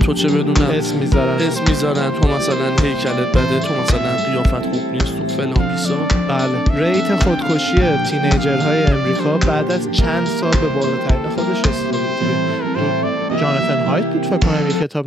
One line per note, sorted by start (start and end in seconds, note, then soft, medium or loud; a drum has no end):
0.00 0.18 F3 medium
0.00 1.12 F3 medium
0.00 0.17 A#3 medium
0.00 0.29 A#3 medium
0.00 0.16 D4 medium
0.00 0.84 D4 medium
0.00 0.56 F4 medium
0.00 0.15 G4 medium
0.00 kick loud
0.16 0.26 F3 medium
0.16 0.28 A#3 medium
0.16 0.28 D4 medium
0.16 0.29 G4 medium
0.28 0.43 F3 medium
0.28 0.44 A#3 medium
0.28 1.39 A#3 medium
0.28 0.43 D4 medium
0.28 0.41 G4 medium
0.28 tambourine medium
0.43 0.54 F3 soft
0.43 0.55 A#3 soft
0.43 0.55 D4 medium
0.43 0.55 G4 medium
0.55 0.99 A#2 medium
0.55 0.99 D3 medium
0.55 0.99 F3 medium
0.55 0.99 A#3 medium
0.55 0.98 D4 loud
0.55 0.97 G4 loud
0.55 2.78 G4 medium
0.55 kick loud
0.55 clap loud
0.85 1.18 D4 medium
0.85 tambourine medium
0.98 1.11 F3 soft
0.98 1.10 A#3 soft
0.98 1.11 D4 medium
0.98 1.11 G4 medium
1.11 1.39 C3 medium
1.11 3.33 E3 medium
1.11 1.37 G3 medium
1.11 1.38 A#3 medium
1.11 1.39 E4 medium
1.11 1.40 G4 medium
1.11 1.52 A#4 medium
1.11 kick loud
1.38 1.54 G3 medium
1.38 1.55 A#3 medium
1.38 1.94 A#3 medium
1.38 1.54 E4 medium
1.38 1.53 G4 medium
1.38 tambourine medium
1.54 1.66 A#3 soft
1.54 1.67 E4 medium
1.54 1.67 G4 medium
1.54 1.93 C5 loud
1.66 1.95 C3 medium
1.66 1.93 G3 medium
1.66 1.94 A#3 medium
1.66 2.23 C4 medium
1.66 1.95 E4 medium
1.66 1.96 G4 medium
1.66 kick loud
1.66 clap loud
1.94 2.10 G3 medium
1.94 2.49 A#3 medium
1.94 2.10 A#3 medium
1.94 2.10 E4 medium
1.94 2.08 G4 medium
1.94 tambourine medium
1.99 2.28 C5 medium
2.09 2.38 A#3 soft
2.09 2.37 E4 medium
2.09 2.35 G4 medium
2.23 3.06 C4 medium
2.23 kick loud
2.27 2.54 D5 loud
2.36 2.49 A#3 soft
2.36 2.49 E4 soft
2.36 2.50 G4 medium
2.48 2.65 G3 medium
2.48 2.65 A#3 medium
2.48 3.40 A#3 medium
2.48 2.65 E4 medium
2.48 2.63 G4 medium
2.48 tambourine medium
2.52 3.11 C5 loud
2.64 2.77 A#3 soft
2.64 2.78 E4 soft
2.64 2.77 G4 soft
2.78 3.21 C3 medium
2.78 3.21 G3 medium
2.78 3.21 A#3 loud
2.78 3.21 E4 medium
2.78 3.65 G4 medium
2.78 3.19 G4 medium
2.78 kick loud
2.78 clap loud
3.06 3.89 C4 medium
3.06 3.35 D5 loud
3.06 tambourine medium
3.20 3.33 A#3 soft
3.20 3.33 E4 soft
3.20 3.33 G4 medium
3.32 3.60 A2 medium
3.32 3.61 E3 medium
3.32 5.55 E3 medium
3.32 3.59 G3 medium
3.32 3.60 C4 medium
3.32 3.61 E4 medium
3.32 3.61 A4 medium
3.32 3.65 C5 loud
3.32 kick loud
3.60 3.76 G3 medium
3.60 4.17 A3 medium
3.60 3.76 C4 medium
3.60 3.75 E4 medium
3.60 3.74 A4 medium
3.60 tambourine medium
3.64 3.93 D5 loud
3.75 3.88 G3 soft
3.75 3.89 C4 soft
3.75 3.89 E4 medium
3.75 3.88 A4 medium
3.88 4.16 A2 medium
3.88 4.17 E3 medium
3.88 4.15 G3 medium
3.88 4.45 C4 medium
3.88 4.17 C4 medium
3.88 4.17 E4 medium
3.88 4.18 A4 medium
3.88 4.74 E5 loud
3.88 kick loud
3.88 clap loud
4.16 4.32 G3 medium
4.16 4.72 A3 medium
4.16 4.33 C4 medium
4.16 4.32 E4 medium
4.16 4.30 A4 medium
4.16 tambourine medium
4.31 4.61 G3 soft
4.31 4.61 C4 soft
4.31 4.60 E4 medium
4.31 4.59 A4 soft
4.45 5.28 C4 medium
4.45 kick loud
4.60 4.70 G3 soft
4.60 4.71 C4 medium
4.60 4.71 E4 medium
4.60 4.72 A4 medium
4.71 4.97 G3 medium
4.71 5.83 A3 medium
4.71 4.98 C4 medium
4.71 4.99 E4 medium
4.71 4.99 A4 medium
4.71 tambourine medium
4.98 5.42 A2 medium
4.98 5.42 E3 medium
4.98 5.42 G3 medium
4.98 5.43 C4 loud
4.98 5.41 E4 medium
4.98 5.62 G4 medium
4.98 5.41 A4 medium
4.98 kick loud
4.98 clap loud
5.28 6.11 C4 medium
5.28 tambourine medium
5.42 5.54 G3 soft
5.42 5.54 C4 soft
5.42 5.55 E4 soft
5.42 5.54 A4 soft
5.54 5.82 D3 medium
5.54 5.80 F3 medium
5.54 7.76 F3 medium
5.54 5.81 C4 medium
5.54 5.82 D4 medium
5.54 5.83 A4 medium
5.54 kick loud
5.59 5.87 F5 medium
5.82 5.98 F3 medium
5.82 6.38 A3 medium
5.82 5.98 C4 medium
5.82 5.97 D4 medium
5.82 5.95 A4 medium
5.82 6.71 D5 medium
5.82 tambourine medium
5.96 6.10 C4 soft
5.96 6.11 D4 medium
5.96 6.10 A4 medium
6.10 6.38 D3 medium
6.10 6.36 F3 medium
6.10 6.66 C4 medium
6.10 6.37 C4 medium
6.10 6.38 D4 medium
6.10 6.39 A4 medium
6.10 kick loud
6.10 clap medium
6.37 6.53 F3 medium
6.37 6.94 A3 medium
6.37 6.54 C4 medium
6.37 6.53 D4 medium
6.37 6.52 A4 medium
6.37 tambourine medium
6.53 6.82 C4 soft
6.53 6.81 D4 soft
6.53 6.80 A4 soft
6.66 7.49 C4 medium
6.66 7.26 E5 loud
6.66 kick loud
6.81 6.93 C4 soft
6.81 6.93 D4 medium
6.81 6.94 A4 medium
6.92 7.08 F3 medium
6.92 7.84 A3 medium
6.92 7.09 C4 medium
6.92 7.08 D4 medium
6.92 7.06 A4 medium
6.92 tambourine medium
7.07 7.21 C4 soft
7.07 7.22 D4 soft
7.07 7.21 A4 medium
7.21 7.64 D3 medium
7.21 7.65 F3 medium
7.21 7.65 C4 medium
7.21 7.64 D4 medium
7.21 9.44 F4 medium
7.21 7.62 A4 medium
7.21 7.31 F5 loud
7.21 kick loud
7.21 clap loud
7.29 7.43 G5 medium
7.42 7.52 F5 medium
7.49 7.83 C4 medium
7.49 tambourine medium
7.54 7.84 F5 loud
7.64 7.78 C4 soft
7.64 7.78 D4 soft
7.64 7.77 A4 soft
7.77 8.05 A#2 medium
7.77 8.05 D3 medium
7.77 9.98 F3 medium
7.77 8.03 F3 medium
7.77 8.04 A#3 medium
7.77 8.05 D4 medium
7.77 8.06 G4 medium
7.77 kick loud
7.82 8.07 G5 loud
8.04 8.20 F3 medium
8.04 8.60 A#3 medium
8.04 8.20 A#3 medium
8.04 8.20 D4 medium
8.04 8.19 G4 medium
8.04 tambourine medium
8.11 8.39 G5 loud
8.20 8.33 F3 soft
8.20 8.33 A#3 medium
8.20 8.32 D4 medium
8.20 8.33 G4 medium
8.32 8.60 A#2 medium
8.32 8.61 D3 medium
8.32 8.59 F3 medium
8.32 8.60 A#3 medium
8.32 8.87 D4 medium
8.32 8.61 D4 medium
8.32 8.61 G4 medium
8.32 kick loud
8.32 clap loud
8.37 8.94 F5 loud
8.60 8.75 F3 medium
8.60 9.15 A#3 medium
8.60 8.75 A#3 medium
8.60 8.74 D4 medium
8.60 8.72 G4 medium
8.60 tambourine medium
8.74 9.04 F3 soft
8.74 9.03 A#3 soft
8.74 9.03 D4 soft
8.74 9.01 G4 medium
8.87 9.69 D4 medium
8.87 kick loud
8.92 9.21 D5 loud
9.02 9.13 F3 soft
9.02 9.14 A#3 soft
9.02 9.14 D4 medium
9.02 9.15 G4 medium
9.14 9.30 F3 medium
9.14 9.31 A#3 medium
9.14 10.26 A#3 medium
9.14 9.30 D4 medium
9.14 9.29 G4 medium
9.14 tambourine medium
9.20 9.73 C5 medium
9.30 9.41 F3 soft
9.30 9.43 A#3 soft
9.30 9.42 D4 soft
9.30 9.43 G4 soft
9.42 9.86 A#2 medium
9.42 9.86 D3 medium
9.42 9.86 F3 medium
9.42 9.86 A#3 medium
9.42 9.85 D4 medium
9.42 9.84 G4 medium
9.42 11.65 G4 medium
9.42 kick loud
9.42 clap loud
9.70 10.05 D4 medium
9.70 tambourine medium
9.85 9.98 F3 soft
9.85 9.97 A#3 medium
9.85 9.98 D4 medium
9.85 9.98 G4 medium
9.97 10.26 C3 medium
9.97 12.20 E3 medium
9.97 10.23 G3 medium
9.97 10.24 A#3 medium
9.97 10.25 E4 medium
9.97 10.26 G4 medium
9.97 10.44 A#4 medium
9.97 kick loud
10.24 10.41 G3 medium
10.24 10.41 A#3 medium
10.24 10.81 A#3 medium
10.24 10.41 E4 medium
10.24 10.40 G4 medium
10.24 tambourine medium
10.41 10.52 A#3 medium
10.41 10.53 E4 medium
10.41 10.53 G4 medium
10.41 10.82 C5 medium
10.52 10.81 C3 medium
10.52 10.81 G3 medium
10.52 10.81 A#3 medium
10.52 11.09 C4 medium
10.52 10.82 E4 medium
10.52 10.82 G4 medium
10.52 kick loud
10.52 clap loud
10.81 10.97 G3 medium
10.81 11.37 A#3 medium
10.81 10.98 A#3 medium
10.81 10.97 E4 medium
10.81 10.96 G4 medium
10.81 11.11 C5 medium
10.81 tambourine medium
10.97 11.25 A#3 soft
10.97 11.25 E4 medium
10.97 11.23 G4 medium
11.09 11.93 C4 medium
11.09 11.36 A4 medium
11.09 kick loud
11.24 11.36 A#3 medium
11.24 11.36 E4 medium
11.24 11.37 G4 medium
11.35 11.63 G3 medium
11.35 11.63 A#3 medium
11.35 12.27 A#3 medium
11.35 11.64 E4 medium
11.35 11.64 G4 medium
11.35 11.65 A#4 medium
11.35 tambourine medium
11.64 12.07 C3 medium
11.64 12.08 G3 medium
11.64 12.08 A#3 medium
11.64 12.08 E4 medium
11.64 12.06 G4 medium
11.64 12.51 G4 medium
11.64 11.92 C5 loud
11.64 kick loud
11.64 clap loud
11.93 12.76 C4 medium
11.93 12.64 C5 loud
11.93 tambourine medium
12.07 12.21 A#3 soft
12.07 12.20 E4 soft
12.07 12.20 G4 medium
12.19 12.48 A2 medium
12.19 12.48 E3 medium
12.19 13.30 E3 medium
12.19 12.45 G3 medium
12.19 12.47 C4 medium
12.19 12.47 E4 medium
12.19 12.49 A4 medium
12.47 12.63 G3 medium
12.47 13.02 A3 medium
12.47 12.63 C4 medium
12.47 12.63 E4 medium
12.47 12.61 A4 medium
12.62 12.74 G3 soft
12.62 12.74 C4 soft
12.62 12.75 E4 medium
12.62 12.75 A4 medium
12.62 12.77 A#4 medium
12.74 13.03 A2 medium
12.74 13.03 E3 medium
12.74 13.01 G3 medium
12.74 13.01 C4 medium
12.74 13.62 C4 medium
12.74 13.02 E4 medium
12.74 13.04 A4 medium
12.74 13.05 C5 medium
13.02 13.18 G3 medium
13.02 13.37 A3 medium
13.02 13.17 C4 medium
13.02 13.16 E4 medium
13.02 13.15 A4 medium
13.02 13.30 D5 loud
13.16 13.28 G3 soft
13.16 13.30 C4 soft
13.16 13.30 E4 soft
13.16 13.30 A4 soft
13.29 13.46 C3 medium
13.29 14.41 E3 medium
13.29 13.46 G3 medium
13.29 13.45 A#3 medium
13.29 13.43 E4 medium
13.29 13.42 G4 medium
13.29 14.10 E5 loud
13.43 13.57 A#3 soft
13.43 13.58 E4 medium
13.43 13.58 G4 medium
13.57 13.84 G3 medium
13.57 13.85 A#3 medium
13.57 14.48 A#3 medium
13.57 13.85 E4 medium
13.57 13.86 G4 medium
13.85 14.29 C3 medium
13.85 14.29 G3 medium
13.85 14.28 A#3 medium
13.85 14.27 E4 medium
13.85 14.02 F4 medium
13.85 14.26 G4 medium
14.02 14.48 G4 soft
14.14 14.83 C4 medium
14.27 14.42 A#3 soft
14.27 14.41 E4 medium
14.27 14.41 G4 medium
14.41 14.69 D3 medium
14.41 14.68 F3 medium
14.41 14.83 F3 medium
14.41 14.69 C4 medium
14.41 14.69 D4 medium
14.41 14.70 A4 medium
14.41 14.83 A4 medium
14.41 kick loud
14.41 crash loud
14.69 14.83 F3 medium
14.69 14.83 A3 medium
14.69 14.83 C4 medium
14.69 14.83 D4 medium
14.69 14.83 A4 medium
14.69 tambourine medium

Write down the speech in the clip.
تو چه بدونم؟ اسم می‌ذارن اسم می‌ذارن. تو مثلا هیکلت بده تو مثلا قیافت خوب نیست تو فلان بیسار. بله. rate خودکشی teenager های امریکا بعد از چند سال به بالاترین خودش رسیده بود دیگه. دو جاناتن هایت بود فکر کنم یه کتاب